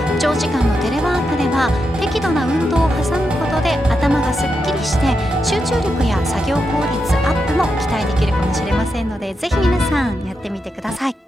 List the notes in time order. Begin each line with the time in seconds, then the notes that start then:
Already playing: B4
0.07 E2 E3 B3 D4 E4 G#4 B4 D5, pandeiro, maracas, surdo
0.21 B3 D4 G#4 B4 D5, pandeiro, tamborim, maracas
0.33 E4 G#4 A4 B4 D5, pandeiro, maracas
0.45 muted cavaquinho stroke, pandeiro, maracas
0.61 B1 B2 B3 D4 E4 G#4 B4 D5, pandeiro, tamborim, maracas, surdo
0.75 B3 D4 F#4 G#4 B4 D5, pandeiro, tamborim, maracas
0.86 pandeiro, maracas
0.99 B1 G#4 B4 D5, pandeiro, tamborim, maracas
1.14 E2 E3 B3 D4 E4 G#4 B4 D5, pandeiro, tamborim, maracas, surdo
1.29 G#4 B4 D5, pandeiro, tamborim, maracas
1.40 B3 D4 G#4, muted cavaquinho stroke, pandeiro, tamborim, maracas
1.52 E2 G#4 B4 D5, pandeiro, maracas
1.68 E2 B2, pandeiro, tamborim, maracas, surdo
1.82 G#4 B4 D5, pandeiro, maracas
1.94 B3 D4 E4 G#4 B4 D5, pandeiro, tamborim, maracas
2.07 G#4 B4 D5, pandeiro, tamborim, maracas
2.22 E2 E3 B3 D4 E4 G#4 B4 D5, pandeiro, maracas, surdo
2.36 G#4 B4 D5, pandeiro, tamborim, maracas
2.48 E4 G#4 B4 D5, pandeiro
2.60 B3 D4 G#4, muted cavaquinho stroke, pandeiro, maracas
2.76 B1 B2 E4 G#4 B4 C#5 D5, pandeiro, tamborim, maracas, surdo
2.90 G#4 B4 D5, pandeiro, tamborim, maracas
3.02 B3 D4 G#4 D5, pandeiro, maracas
3.14 B1 G#4 B4 D5, pandeiro, tamborim, maracas
3.30 A1 A2 E3 B3 C#4 A4 B4 C#5 A5, pandeiro, tamborim, maracas, surdo
3.45 B4 C#5 A5, pandeiro, tamborim, maracas
3.56 C#5, muted cavaquinho stroke, pandeiro, tamborim, surdo
3.69 A1 E3 B3 C#4 B4 C#5 A5, pandeiro, maracas
3.85 A1 E3, pandeiro, tamborim, maracas, surdo
3.99 E3 B3 C#4 B4 C#5 A5, pandeiro, maracas
4.09 A4 B4 C#5 A5, pandeiro, tamborim
4.23 B4 C#5 A5, pandeiro, tamborim, maracas
4.37 D2 D3 F#3 A3 E4 A4 D5 F#5, pandeiro, maracas, surdo
4.41 E4
4.53 A4 D5 F#5, pandeiro, tamborim, maracas
4.63 E4 A4 D5 F#5, pandeiro, maracas
4.76 F#3 A3 E4 E5, muted cavaquinho stroke, pandeiro, maracas
4.93 A1 A2 E4 A4 D5 F#5, pandeiro, tamborim, maracas, surdo
5.07 A4 D5 F#5, pandeiro, tamborim, maracas
5.18 F#3 A3 E4, pandeiro, maracas
5.31 A1 A4 D5 F#5, pandeiro, tamborim, maracas
5.47 E2 E3 B3 E4 A4 B4 E5, pandeiro, tamborim, maracas, surdo
5.61 A4 B4 E5, pandeiro, tamborim, maracas
5.73 muted cavaquinho stroke, pandeiro, tamborim, maracas, surdo
5.85 E2 B3 E4 A4 B4 E5, pandeiro, maracas
6.01 E2 B2, pandeiro, tamborim, maracas, surdo
6.15 B3 E4 A4 B4 E5, pandeiro, maracas
6.26 E4 A4 B4 E5, pandeiro, tamborim, maracas
6.38 A4 B4 E5, pandeiro, tamborim, maracas
6.55 A1 A2 E3 A3 C#4 E4 A4 C#5 E5, pandeiro, maracas, surdo
6.69 A4 C#5 E5, pandeiro, tamborim, maracas
6.81 E4 A4 B4 C#5 E5, pandeiro, maracas
6.93 E3 A3 C#4, muted cavaquinho stroke, pandeiro, maracas
7.09 E2 E3 E4 A4 C#5 E5, pandeiro, tamborim, maracas, surdo
7.23 A4 C#5 E5, pandeiro, tamborim, maracas
7.35 E3 A3 C#4 B4, pandeiro
7.47 E2 A4 C#5 E5, pandeiro, tamborim, maracas
7.63 B1 B2 F#3 A3 D4 G#4 A4 B4 D5, pandeiro, tamborim, maracas, surdo
7.77 A4 B4 D5, pandeiro, tamborim, maracas
7.88 muted cavaquinho stroke, pandeiro, tamborim, maracas, surdo
8.00 B1 F#3 A3 D4 F#4 A4 B4 D5, pandeiro, maracas
8.16 D#2 F#2, pandeiro, tamborim, maracas, surdo
8.31 A4 B4 D5, pandeiro, maracas
8.42 F#3 A3 D4 A4 B4 D5, pandeiro, tamborim, maracas
8.55 A4 B4 D5, pandeiro, tamborim, maracas
8.70 E2 B3 D4 E4 B4 D5 E5, surdo
9.51 E2 B3 D4 E4 B4 D5 E5, surdo
9.63 E2 B3 D4 E4 B4 D5 E5, surdo
9.78 E2 B3 D4 E4 B4 D5 E5, surdo
10.87 A2 G#3 C#4 E4 G#4 C#5 E5 A5, pandeiro, surdo